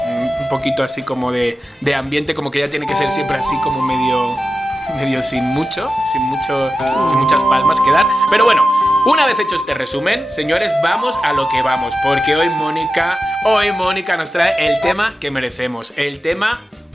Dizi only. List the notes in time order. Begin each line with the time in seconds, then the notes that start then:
0.00 E5
2.83 A5
2.90 G5
3.38 A5
3.46 C6
3.53 A5
3.80 C6
3.88 A5
4.38 G5
4.87 E5
5.36 G5
5.85 A5
6.34 G5
6.82 C6
9.90 C5
10.08 E5
10.16 D5
10.43 E5
10.91 A5
10.99 C6
11.06 A5
11.14 C6
11.22 A5
11.30 C6
11.41 A5
11.68 G5
11.90 G5
12.40 A5
12.90 G5
14.36 E5
14.86 G5